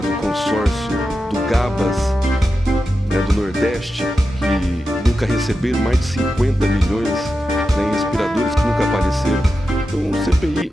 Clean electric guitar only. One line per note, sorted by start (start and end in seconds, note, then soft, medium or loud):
0.03 0.13 D4 medium
0.03 0.13 G4 medium
0.03 0.13 A#4 medium
0.03 0.13 D5 medium
0.46 0.56 D4 medium
0.46 0.57 G4 medium
0.46 0.57 A#4 medium
0.46 0.58 D5 loud
0.90 1.00 D4 medium
0.90 1.01 G4 medium
0.90 1.01 A#4 medium
0.90 1.01 D5 medium
1.33 1.44 D4 medium
1.33 1.44 F4 medium
1.33 1.45 A4 medium
1.33 1.45 D5 medium
1.79 1.88 D4 medium
1.79 1.89 F4 medium
1.79 1.89 A4 medium
1.79 1.89 D5 medium
2.24 2.33 C4 medium
2.24 2.33 E4 medium
2.24 2.33 G4 medium
2.24 2.34 C5 loud
2.66 2.76 C4 medium
2.66 2.76 E4 medium
2.66 2.77 G4 medium
2.66 2.77 C5 medium
3.11 3.20 D4 medium
3.11 3.21 G4 medium
3.11 3.21 A#4 medium
3.11 3.21 D5 medium
3.55 3.64 D4 medium
3.55 3.65 G4 medium
3.55 3.65 A#4 medium
3.55 3.65 D5 loud
4.00 4.09 D4 medium
4.00 4.09 G4 medium
4.00 4.09 A#4 medium
4.00 4.10 D5 medium
4.41 4.51 D4 medium
4.41 4.52 G4 medium
4.41 4.52 A#4 medium
4.41 4.52 D5 medium
4.87 4.96 D4 medium
4.87 4.97 F4 medium
4.87 4.97 A4 medium
4.87 4.97 D5 medium
5.28 5.39 D4 medium
5.28 5.39 F4 medium
5.28 5.40 A4 medium
5.28 5.40 D5 medium
5.71 5.82 C4 medium
5.71 5.83 E4 medium
5.71 5.83 G4 loud
5.71 5.83 C5 medium
6.16 6.26 C4 medium
6.16 6.27 E4 medium
6.16 6.27 G4 medium
6.16 6.27 C5 medium
6.60 6.71 D4 medium
6.60 6.71 G4 medium
6.60 6.71 A#4 medium
6.60 6.72 D5 medium
7.03 7.14 D4 medium
7.03 7.15 G4 medium
7.03 7.15 A#4 medium
7.03 7.15 D5 medium
7.48 7.59 D4 medium
7.48 7.59 G4 medium
7.48 7.59 A#4 medium
7.48 7.59 D5 medium
7.92 8.02 D4 medium
7.92 8.03 G4 medium
7.92 8.03 A#4 medium
7.92 8.03 D5 medium
8.36 8.46 D4 medium
8.36 8.47 F4 medium
8.36 8.47 A4 medium
8.36 8.47 D5 medium
8.80 8.90 D4 medium
8.80 8.91 F4 medium
8.80 8.91 A4 loud
8.80 8.91 D5 medium
9.25 9.35 C4 medium
9.25 9.35 E4 medium
9.25 9.35 G4 medium
9.25 9.35 C5 medium
9.69 9.79 C4 medium
9.69 9.79 E4 medium
9.69 9.79 G4 medium
9.69 9.80 C5 medium
10.11 10.22 D4 medium
10.11 10.23 G4 medium
10.11 10.23 A#4 medium
10.11 10.23 D5 loud
10.56 10.62 D4 medium
10.56 10.62 G4 medium
10.56 10.62 A#4 medium
10.56 10.62 D5 medium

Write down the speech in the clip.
do consórcio do Gabas, né, do Nordeste, que nunca receberam mais de 50 milhões né, em respiradores que nunca apareceram. Então, o CPI,